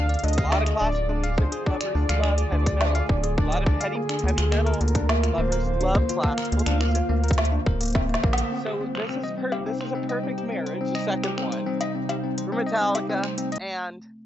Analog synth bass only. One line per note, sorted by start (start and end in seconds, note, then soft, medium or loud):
0.00 0.16 D2 medium
0.24 0.73 D2 medium
0.81 1.39 D1 loud
1.38 1.47 D2 medium
1.95 2.04 D2 loud
2.09 2.44 D2 medium
2.52 3.01 D2 loud
3.09 3.68 D1 loud
3.66 3.76 D2 medium
4.24 4.33 D2 loud
4.38 4.73 D2 medium
4.81 5.30 D2 loud
5.38 5.96 D1 loud
5.95 6.04 D2 medium
6.52 6.62 D2 loud
6.66 7.01 D2 medium
7.09 7.59 D2 loud
7.66 8.16 D1 loud
8.24 8.42 A#1 medium